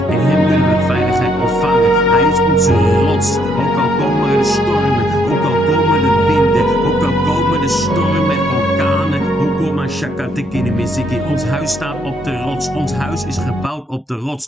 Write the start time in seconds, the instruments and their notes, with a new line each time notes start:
Already playing: harp C#3 A#3 G#4 A#4 C#5 G#5 A#5 C#6, felt piano A#3 G#4 C#5
0.08 double bass section F#1, timpani F#2, felt piano F#2, cello section F#2, harp F#2, french horn section D#3, viola section D#4, violin section D#4 D#5, flute D#5
0.31 harp F#3
0.53 harp B3
0.75 harp F#4
0.95 french horn section F#3, viola section F#4, violin section F#4 F#5, harp D#5, flute F#5
1.38 felt piano B3 F#4 D#5, viola section A#4, violin section A#4 A#5, french horn section A#4, harp F#5, flute A#5
1.62 harp D#6
1.83 harp F#5
2.27 harp F#4
2.48 harp B3
2.70 harp F#2, timpani F#2, felt piano F#2, french horn section G#3, viola section G#4, violin section G#4 G#5, flute G#5
2.92 harp C#3
3.13 harp C#4
3.35 french horn section B3, harp G#4, viola section B4, violin section B4 B5, flute B5
3.56 french horn section A#3, viola section A#4, violin section A#4 A#5, harp C#5, flute A#5
3.99 french horn section G#3, felt piano A#3 F#4 C#5, viola section G#4, violin section G#4 G#5, flute G#5, harp G#5
4.22 harp C#6
4.44 harp G#5
4.87 harp G#4
5.09 harp B3
5.29 double bass section F#1, cello section F#2, harp F#2, felt piano F#2, viola section A#4, french horn section A#4, violin section A#4 A#5, flute A#5
5.52 harp D#3
5.73 harp G#3
5.95 harp G#4
6.16 harp D#5
6.38 harp G#4
6.59 felt piano G#3 G#4 B4, french horn section B3, viola section B4, violin section B4 B5, harp G#5, flute B5
6.82 harp B5
7.03 harp G#5
7.25 harp G#4
7.47 harp G#3
7.69 harp D#3
7.90 harp F#2, felt piano F#2, french horn section C#4, viola section C#5, violin section C#5 C#6, flute C#6
8.12 harp C#3
8.35 harp G#3
8.56 harp F#4
8.78 harp A#4
9.00 harp G#4
9.20 felt piano G#3 F#4 A#4, violin section A#4 A#5, viola section A#4, french horn section A#4, harp C#5, flute A#5
9.43 harp A#5
9.87 harp G#4
10.10 harp F#4
10.32 harp G#3
10.54 double bass section F#1, harp F#2, timpani F#2, cello section F#2, felt piano F#2, french horn section D#3, viola section D#4, violin section D#4 D#5, flute D#5
10.77 harp D#3
11.00 harp F#3
11.23 harp F#4
11.46 harp B4
11.69 harp F#4
11.92 french horn section F#3, felt piano F#3 F#4 B4, violin section F#4 F#5, viola section F#4, harp D#5, flute F#5
12.16 harp B5
12.64 harp F#4
12.87 harp F#3, french horn section G#3, viola section G#4, violin section G#4 G#5, flute G#5
13.13 harp D#3
13.36 timpani F#2, harp F#2, felt piano F#2, french horn section F#3, viola section F#4, violin section F#4 F#5, flute F#5
13.62 harp C#3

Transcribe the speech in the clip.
In hem kunnen we veiligheid ontvangen. Hij is onze rots. Ook al komen de stormen. Ook al komen de winden. Ook al komen de stormen, orkanen. Ons huis staat op de rots. Ons huis is gebouwd op de rots.